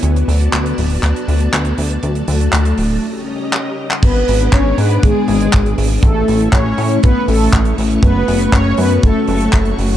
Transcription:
Already playing: B3
0.03 D2 F#4 D5 A5, closed hi-hat
0.16 closed hi-hat
0.28 D2, open hi-hat
0.41 closed hi-hat
0.53 D2, clap, closed hi-hat
0.66 closed hi-hat
0.78 D1, open hi-hat
0.90 open hi-hat
1.03 D2, clap, closed hi-hat
1.16 closed hi-hat
1.28 D2, open hi-hat
1.40 closed hi-hat
1.53 D2, clap, closed hi-hat
1.65 closed hi-hat
1.78 D2, open hi-hat
1.91 closed hi-hat
2.03 D2 A3 F#4 A5, closed hi-hat
2.15 closed hi-hat
2.28 D2, open hi-hat
2.41 closed hi-hat
2.53 D2, clap, closed hi-hat
2.65 closed hi-hat
2.78 D1, open hi-hat
2.90 open hi-hat
3.03 C#4 G4 D#5 A#5
3.53 clap
3.91 clap
4.03 G#1 B3 D4 G#4 B4 D5, kick, closed hi-hat, crash
4.28 G#1, open hi-hat
4.40 closed hi-hat
4.53 G#1 C#4 C#5, kick, clap, closed hi-hat
4.78 G#2 B3 B4, open hi-hat
4.91 closed hi-hat
5.03 G#1 G#3 G#4, kick, closed hi-hat
5.28 G#1 G#3 G#4, open hi-hat
5.40 closed hi-hat
5.53 G#1, kick, clap, closed hi-hat
5.66 closed hi-hat
5.78 G#1, open hi-hat
5.91 open hi-hat
6.03 A1 A3 C#4 E4 A4 C#6, kick
6.28 A1, open hi-hat
6.41 closed hi-hat
6.53 A1 C#4 C#5, kick, clap, closed hi-hat
6.78 A2, open hi-hat
6.91 closed hi-hat
7.03 A1 B3 B4, kick, closed hi-hat
7.28 A1 A3 A4, open hi-hat
7.41 open hi-hat
7.53 A1, kick, clap, closed hi-hat
7.65 closed hi-hat
7.78 A1, open hi-hat
7.91 closed hi-hat
8.03 F#1 B3 F#4 B4, kick, closed hi-hat
8.28 F#1, open hi-hat
8.41 closed hi-hat
8.53 F#1 C#4 C#5, kick, clap, closed hi-hat
8.77 F#2 B3 B4, open hi-hat
8.91 closed hi-hat
9.03 F#1 A3 A4, kick, closed hi-hat
9.28 F#1 A3 A4, open hi-hat
9.41 closed hi-hat
9.53 F#1, kick, clap, closed hi-hat
9.65 closed hi-hat
9.78 F#1, open hi-hat
9.90 open hi-hat

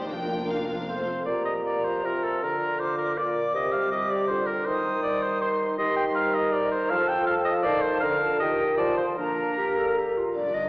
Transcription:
Already playing: D#2 F2 F3
0.02 D4
0.06 F1 F2 A#3 A#4
0.11 D4 F4 A#4 G5
0.50 F5
0.71 F2
0.76 F3
0.80 C4
0.85 A3 C4 A4
0.89 C5
1.26 A#2 G4 D5 A#5
1.45 F3 D#5
1.65 A#4 D5
1.85 F4 C5
2.04 C3 F4 A#4
2.23 D4 A4
2.42 D3 F4 A#4 A#5
2.61 D4
2.79 F4 C5 D6
2.98 A#4 D5
3.17 A#2 F4 A#4 D5 D6
3.36 A#4
3.54 C3 G4 D#5
3.72 G3 F5
3.91 G4 C5 D#5
4.10 G4 D5
4.27 D3 F4 C5
4.46 G4 A#4
4.65 D#3 D#4 C5 D#6
4.87 G3
5.03 C5 D5
5.23 G4 C5
5.41 C5 C6
5.61 G4
5.78 D#3 G4 D#5 C6
5.96 G3 G5
6.15 C5 F5 A#5
6.34 G4 D#5
6.52 A#4 C5 D5
6.71 G4 C5
6.90 F3 A4 F5 A5
7.08 F4 G5
7.26 A4 F5 A5
7.45 D#5 F5
7.63 D#3 A4 C5 D5 A5
7.82 C5
8.00 D3 A#4 F5 A#5
8.22 F4 A#4 A5
8.40 D#3 G4 D#5 G5
8.60 G4 A#4
8.77 F3 F4 D5 A5
8.97 F4 A4 C5
9.17 A#2 A#3 D4 A#4 A#5
9.38 D4
9.57 G4 A#4
9.78 A4 D5
9.97 G4 A#4
10.17 F4
10.35 G1 G2 D4 A#4 D5
10.54 D3 D#5

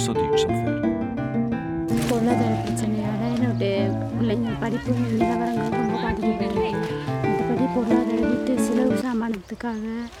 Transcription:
Already playing: A3 G4
0.15 D3 A4
0.33 G4
0.48 A#2 F4
0.67 D4
0.83 G2 A#3 E4
1.01 C4
1.17 C3 D4
1.34 A#3
1.52 E3 C4
1.90 C3 A#3
2.29 A2 D4 F4
2.66 A#2
3.04 C3
3.39 A#2
3.76 A2 C#4
4.12 A#2
4.48 C#3
4.85 A#2
5.20 F3 F4
5.56 D3
5.72 E3 G4
5.89 F3
6.22 A3 F4
6.40 G3
6.56 F3 A4
6.73 E3
6.90 D3
7.07 C3
7.23 D3 G4
7.40 E3
7.56 F3 F4
7.74 G3
7.90 A3 E4
8.23 D4
8.57 A3 C#4
8.90 G3 D4

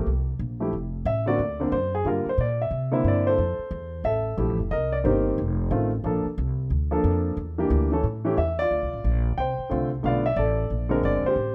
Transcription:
0.06 C2
0.39 A#1
0.60 F3 A3 E4 G4
0.73 F1
1.05 A1 E5
1.26 D3 A#3 C4 F#4 D5
1.39 D2
1.60 D3 A#3 C4 D4
1.72 F#2 C5
1.95 G#4
2.05 G2 D3 G3 A#3 F4 A#4
2.26 C5, muted upright bass stroke
2.38 A#2 D5
2.62 E5
2.71 C3
2.91 D3 A#3 C4 E4
3.04 G2 D5
3.27 A4 C5
3.38 F2
3.59 muted upright bass stroke
3.71 E2
4.04 A1 A4 E5
4.37 A#1 F3 A3 E4 G4
4.49 A1
4.60 F1
4.71 C2 A#4 D#5
4.92 D5
5.04 G1 D#3 A#3 C4 D#4 G4 C5
5.38 F1
5.70 A1 D#3 A3 C4 F4
6.04 A#1 F3 A#3 D4 A4
6.25 muted upright bass stroke
6.38 C2
6.70 D2
6.91 F3 A#3 D4 A4
7.04 F2
7.37 E2
7.58 E3 A#3 D4 G4
7.70 D2
7.92 E3 A3 C#4 A4
8.04 A2
8.25 E3 A3 C#4 G4
8.38 E2 E5
8.59 F4 D5
8.71 D2
8.82 C2
8.93 A1
9.04 A#1
9.37 C2 C5 G5
9.59 muted upright bass stroke
9.70 C2 D3 A3 C4 F4
10.03 B1 D3 A3 B3 F4 F5
10.08 D5
10.26 E5
10.36 A1 A4 D5
10.70 A#1
10.89 D3 G#3 C4 A#4
11.03 G1 D5
11.23 C5, muted upright bass stroke
11.28 G4
11.36 A1

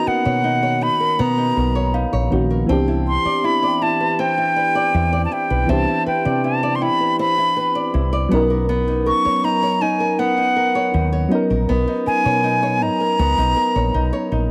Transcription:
Already playing: D#3 A#3 B3 C#4 D#4 F#4 C#5 D#5
0.07 A#4 F#5, muted fretless electric bass stroke
0.25 B2 C#5
0.44 D#4
0.63 C#5
0.81 D#4 B5
1.00 A#4
1.19 B2 B3 A#5
1.38 D#4
1.57 B1 A#4
1.75 C#5
1.94 D#4 F5
2.13 A#1 C#5
2.30 A#1 D#3 A#3 B3 C#4 D#4 F#4
2.50 A#4
2.66 C2 E3 B3 C4 A5
2.71 D4 G4
2.88 E4
3.08 C6
3.25 D5, muted fretless electric bass stroke
3.44 E4 E5 B5
3.63 D5
3.67 G5
3.81 E4 A5
4.00 B4
4.19 C4 G5
4.38 E4
4.56 B4 D5
4.75 D5
4.94 E2 E4
5.13 D5
5.25 A5
5.32 E4 G5
5.50 B1 B4
5.66 C2 E3 B3 C4 E5 A5
5.71 D4 G4
5.88 E4
5.93 G5
6.06 B4 G5, muted fretless electric bass stroke
6.25 C3 D5
6.44 E4 A5
6.63 D5
6.75 C6
6.81 E4 G5 B5
7.00 B4
7.19 C4 B5
7.38 E4
7.57 B4
7.75 D5
7.94 C2 E4
8.13 D5
8.29 B1 F#3 B3 C#4
8.33 D#4 A#4
8.50 A#4
8.69 B3
8.88 D#4
9.06 A#4 C#6
9.25 C#5, muted fretless electric bass stroke
9.44 D#4 A#5
9.63 C#5
9.82 D#4 G#5
10.00 A#4
10.19 B3 F#5
10.38 D#4
10.56 A#4
10.75 C#5
10.94 D#2 D#4
11.13 C#5
11.29 F#3 B3 C#4 D#4
11.33 D#4 A#4
11.50 A#1 A#4
11.69 B1 B3
11.88 D#4
12.06 A#4 G#5, muted fretless electric bass stroke
12.25 B2 C#5
12.44 D#4 G#5
12.63 C#5
12.81 D#4 A#5
13.00 A#4
13.19 C#2 B3
13.38 B1 D#4
13.57 A#4
13.76 A#1 C#5
13.94 B1 D#4
14.13 C#5
14.32 A#1 D#4

